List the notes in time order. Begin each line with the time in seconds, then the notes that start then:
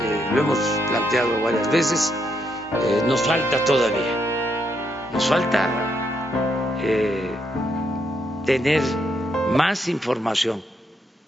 Already playing: D#2 D#3 G3 A#3 C#4 D#4 G4 A#4
0.29 G#1 G#2 G#3 C4 D#4 B4 C5
0.34 D#4 G#4
0.38 C5
1.51 G#3 C4 D#4 G#4 D#5
2.72 A#1 A#2 A#3 C4 D4 F4 C5 D5
3.92 A#3 D4 F4 A#4 D5
4.75 G3 G4
5.13 C2 C3 A3 C4 F4 A4 C5
6.33 C2 C3 G3 C4 C5 E5
7.54 F2 D3 A3
8.74 F2 D#3 A3 A4
9.34 C5